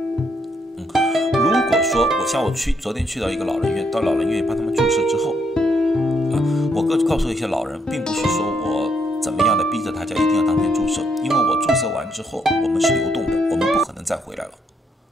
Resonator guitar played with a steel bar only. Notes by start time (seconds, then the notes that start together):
0.95 G5
1.15 E5
1.34 D5
1.54 G5
1.72 E5
1.92 D5
2.10 C5
4.78 A#4
8.17 B4
8.24 C5
9.39 D5
10.16 C5
11.30 D5
11.69 E5
12.46 G5
12.84 E5
13.61 D5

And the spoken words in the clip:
嗯，如果说我像我去昨天去到一个老人院，到老人院帮他们注射之后，啊，我告告诉一些老人，并不是说我怎么样的逼着大家一定要当天注射，因为我注射完之后，我们是流动的，我们不可能再回来了。